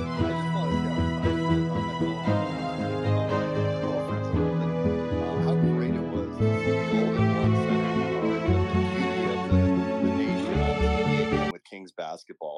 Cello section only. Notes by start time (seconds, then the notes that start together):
0.19 E2
0.71 E2
0.98 E2
1.23 E2
1.50 E2
1.75 E2
2.00 E2
2.26 G#2
2.78 G#2
3.04 G#2
3.30 G#2
3.56 G#2
3.83 G#2
4.09 G#2
4.33 E2
4.85 E2
5.11 E2
5.37 E2
5.61 E2
5.88 E2
6.14 E2
6.39 A4
7.17 G4
7.43 F#4
8.23 E4
8.48 F#4
9.51 C#4
10.54 A4
11.32 G4